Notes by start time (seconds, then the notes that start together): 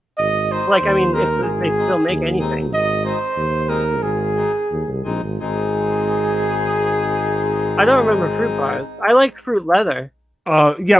0.18 G#1 D#5
0.50 G#3 C4 D#4 C5
0.82 D#2
1.13 G#3 C4 D#4 A#4
1.44 G#1 G#4
1.77 G#3 C4 D#4
2.10 D#2
2.39 G#3 C4 D#4
2.73 G#1 D#5
3.03 G#3 C4 D#4 C5
3.36 D#2
3.68 G#3 C4 D#4 A#4
4.02 G#1 G#4
4.35 G#3 C4 D#4
4.71 D#2
4.88 C2
5.04 A#1 G#3 C4 D#4
5.23 G#1
5.40 G#1 G#3 C4 D#4 G#4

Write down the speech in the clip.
Like, I mean, if they still make anything. I don't remember fruit bars. I like fruit leather. Uh, yeah.